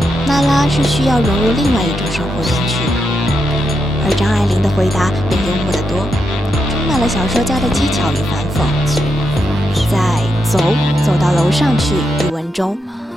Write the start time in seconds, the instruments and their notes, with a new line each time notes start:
Already playing: tonewheel organ E3 B4
0.00 fingered electric bass E1, distorted electric guitar E2, tonewheel organ G4, kick, open hi-hat
0.41 fingered electric bass D1, distorted electric guitar D2, open hi-hat
0.83 snare, open hi-hat
1.24 fingered electric bass E1, distorted electric guitar E2, kick, open hi-hat
1.47 snare
1.65 fingered electric bass G1, distorted electric guitar G2, kick, open hi-hat
2.06 open hi-hat
2.47 fingered electric bass B1, distorted electric guitar B2, kick, open hi-hat
2.87 fingered electric bass A#1, distorted electric guitar A#2, kick, open hi-hat
3.27 fingered electric bass D1, distorted electric guitar D2, tonewheel organ D3 A3 E4, kick, open hi-hat
3.69 open hi-hat
4.09 fingered electric bass G1, distorted electric guitar G2, snare, open hi-hat
4.51 snare, open hi-hat
4.91 open hi-hat
5.31 fingered electric bass G1, distorted electric guitar G2, kick, open hi-hat
5.72 snare, open hi-hat
6.13 fingered electric bass G1, distorted electric guitar G2, kick, open hi-hat
6.53 fingered electric bass D1, distorted electric guitar D2, kick, open hi-hat
6.94 fingered electric bass B0, distorted electric guitar B1, open hi-hat
7.34 snare, open hi-hat
7.75 fingered electric bass G1, distorted electric guitar G2, kick, open hi-hat
7.97 snare
8.16 open hi-hat
8.55 fingered electric bass D1, distorted electric guitar D2, kick, open hi-hat
8.96 snare, open hi-hat
9.36 fingered electric bass G1, distorted electric guitar G2, kick, open hi-hat
9.76 fingered electric bass A1, distorted electric guitar A2, tonewheel organ B4, kick, open hi-hat
10.17 open hi-hat
10.57 fingered electric bass D2, distorted electric guitar D3, snare, open hi-hat
10.98 open hi-hat
11.38 open hi-hat
11.78 fingered electric bass D2, distorted electric guitar D3, kick, open hi-hat
12.19 snare, open hi-hat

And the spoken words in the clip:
娜拉是需要融入另外一种生活中去，而张爱玲的回答便幽默得多，充满了小说家的技巧与反讽。在“走走到楼上去”一文中，